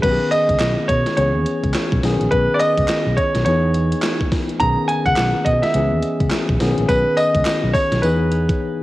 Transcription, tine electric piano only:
0.03 1.15 D#3 medium
0.03 1.15 B3 medium
0.03 1.16 C#4 medium
0.03 0.12 G4 medium
0.12 1.17 G#4 medium
1.17 2.03 E3 medium
1.17 2.02 B3 medium
1.17 2.03 C#4 medium
1.17 2.04 G#4 medium
2.03 3.43 D#3 medium
2.03 3.43 B3 medium
2.03 3.44 C#4 medium
2.03 3.44 G#4 medium
3.46 4.58 E3 medium
3.46 4.58 B3 medium
3.46 4.59 D#4 medium
3.46 4.59 G#4 medium
4.60 5.72 D#3 medium
4.60 5.72 B3 medium
4.60 5.73 C#4 medium
4.60 5.73 G#4 medium
5.75 6.60 E3 medium
5.75 6.60 B3 medium
5.75 6.60 C#4 medium
5.75 6.61 G#4 medium
6.60 8.00 D#3 medium
6.60 8.01 B3 medium
6.60 8.01 C#4 medium
6.60 8.01 G#4 medium
8.03 8.83 E3 medium
8.03 8.83 B3 medium
8.03 8.83 D#4 medium
8.03 8.83 G#4 medium

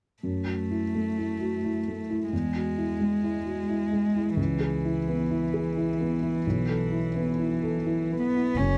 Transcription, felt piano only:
0.23 2.28 F#2 soft
0.47 0.84 F#4 soft
0.71 1.08 E4 soft
0.95 1.32 A3 soft
1.18 1.55 E4 soft
1.41 1.77 F#4 soft
1.64 2.01 E4 soft
1.88 2.24 A3 soft
2.10 2.32 E4 soft
2.33 4.34 E2 soft
2.56 2.92 F#4 soft
2.78 3.14 E4 soft
3.00 3.37 G#3 soft
3.24 3.60 E4 soft
3.46 3.82 F#4 soft
3.69 4.05 E4 soft
3.93 4.29 G#3 soft
4.16 4.38 E4 soft
4.37 6.40 C#2 soft
4.60 4.97 G#4 soft
4.85 5.21 E4 soft
5.08 5.44 B3 soft
5.31 5.67 E4 soft
5.54 5.90 G#4 soft
5.77 6.13 E4 soft
6.01 6.37 B3 soft
6.22 6.45 E4 soft
6.47 8.55 B1 soft
6.69 7.06 A4 soft
6.91 7.28 E4 soft
7.15 7.52 B3 soft
7.39 7.76 E4 soft
7.63 8.01 A4 soft
7.86 8.25 E4 soft
8.11 8.49 B3 soft
8.36 8.59 E4 soft
8.59 8.78 F#2 soft

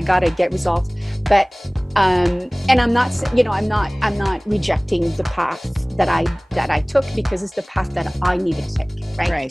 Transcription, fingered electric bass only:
0.00 0.11 C#2 medium
0.14 0.24 C#2 medium
0.51 0.62 C#2 medium
0.64 1.23 G#1 medium
1.64 1.74 F#1 medium
1.75 2.11 F#1 medium
2.14 2.24 F#1 medium
2.51 2.62 F#1 medium
2.64 3.15 F#2 medium
3.14 3.73 F#1 medium
3.76 4.11 C#2 medium
4.14 4.24 C#2 medium
4.51 4.62 C#2 loud
4.64 5.23 G#1 medium
5.64 5.74 B1 medium
5.76 6.11 B1 medium
6.14 6.24 B1 medium
6.51 6.62 B1 loud
6.64 7.14 F#1 medium
7.14 7.24 B1 medium
7.76 8.11 C#2 loud
8.14 8.24 C#2 medium
8.51 8.62 C#2 loud
8.64 9.23 G#1 medium

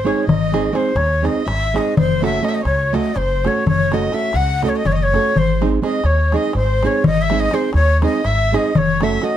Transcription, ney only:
0.07 0.29 C#5 medium
0.29 0.78 D#5 medium
0.76 0.98 C5 medium
0.97 1.28 C#5 medium
1.26 1.49 D#5 medium
1.47 1.79 E5 loud
1.77 1.98 D#5 medium
1.99 2.22 C5 loud
2.25 2.46 E5 medium
2.44 2.51 D#5 medium
2.49 2.57 E5 medium
2.55 2.64 D#5 medium
2.65 2.96 C#5 medium
2.95 3.19 D#5 medium
3.18 3.49 C5 medium
3.47 3.68 C#5 medium
3.68 3.95 C#5 loud
3.94 4.16 D#5 medium
4.14 4.38 E5 medium
4.36 4.64 F#5 loud
4.65 4.71 D#5 medium
4.69 4.77 C#5 medium
4.76 4.88 D#5 medium
4.86 4.94 C#5 medium
4.92 5.04 D#5 medium
5.03 5.39 C#5 loud
5.38 5.63 C5 loud
5.84 6.07 D#5 medium
6.05 6.35 C#5 medium
6.34 6.55 D#5 medium
6.57 6.88 C5 medium
6.86 7.06 C#5 medium
7.07 7.23 D#5 loud
7.21 7.41 E5 medium
7.40 7.55 D#5 loud
7.54 7.74 C5 medium
7.75 8.01 C#5 loud
8.03 8.27 D#5 loud
8.25 8.57 E5 loud
8.55 8.79 D#5 medium
8.77 9.05 C#5 loud
9.03 9.25 E5 loud
9.24 9.36 D#5 medium

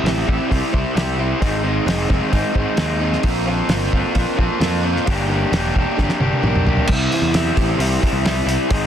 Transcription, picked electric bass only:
0.03 0.23 A1 medium
0.28 0.37 A1 medium
0.51 0.61 C2 medium
0.74 0.83 C2 medium
0.95 1.32 C2 medium
1.41 1.78 G#1 medium
1.86 2.05 F1 medium
2.10 2.19 F1 medium
2.33 2.42 G#1 medium
2.56 2.65 G#1 medium
2.78 3.15 D#2 medium
3.24 3.61 A#1 medium
3.69 3.88 G1 medium
3.93 4.02 G1 medium
4.15 4.24 A#1 medium
4.38 4.48 A#1 medium
4.60 4.97 F2 medium
5.08 5.44 G1 medium
5.52 5.70 E1 medium
5.76 5.84 E1 medium
5.98 6.07 G1 medium
6.20 6.29 G1 medium
6.43 6.79 B1 medium
6.89 7.07 C2 medium
7.22 7.49 E2 medium
7.57 7.75 A1 loud
7.78 7.97 C2 loud
8.12 8.40 C2 medium
8.46 8.56 C2 medium
8.71 8.86 G#1 medium

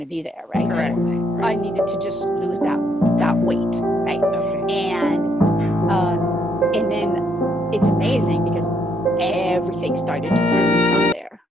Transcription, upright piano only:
0.54 2.96 A#1 soft
0.96 1.62 F3 soft
1.38 2.03 G4 soft
1.79 2.43 D5 soft
2.21 2.85 G4 soft
2.61 3.25 D4 soft
3.01 5.38 A#1 soft
3.42 4.06 F3 soft
3.82 4.46 G4 soft
4.22 4.86 D5 soft
4.62 5.25 G4 soft
5.02 5.41 D4 soft
5.40 7.78 A1 soft
5.82 6.46 F3 soft
6.21 6.85 F4 soft
6.62 7.26 C5 soft
7.01 7.66 F4 soft
7.41 8.06 C4 soft
7.82 10.27 A1 soft
8.22 8.89 F3 soft
8.64 9.30 F4 soft
9.05 9.73 C5 soft
9.46 10.14 F4 soft
9.89 10.31 C4 soft
10.30 10.51 A#1 soft
10.51 10.70 D4 soft
10.51 10.71 G4 soft
10.73 11.06 F3 soft
10.92 11.11 D4 soft
10.92 11.12 G4 soft

